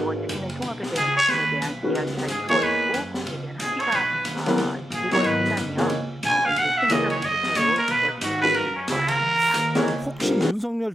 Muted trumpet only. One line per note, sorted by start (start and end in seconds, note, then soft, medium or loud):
0.97 1.15 G#4 medium
1.17 1.31 C#5 loud
1.30 1.62 B4 loud
2.30 2.48 G#4 medium
2.50 2.65 C#5 loud
2.63 2.95 B4 medium
3.62 3.82 G#4 medium
3.81 3.97 C#5 loud
3.95 4.27 B4 medium
4.94 5.12 G#4 medium
5.13 5.28 C#5 loud
5.26 5.59 B4 medium
6.26 6.47 G#5 medium
6.46 6.60 F5 loud
6.59 6.79 F#5 medium
6.78 6.93 E5 medium
6.92 7.11 D#5 medium
7.11 7.27 C#5 medium
7.25 7.59 D#5 loud
7.57 7.77 C#5 medium
7.77 7.93 A#4 medium
7.91 8.09 B4 loud
8.10 8.25 D#4 medium
8.24 8.41 F#4 medium
8.42 8.57 B4 loud
8.56 8.75 A#4 medium
8.76 8.91 C#4 medium
8.89 9.10 E4 medium
9.09 9.87 A#4 loud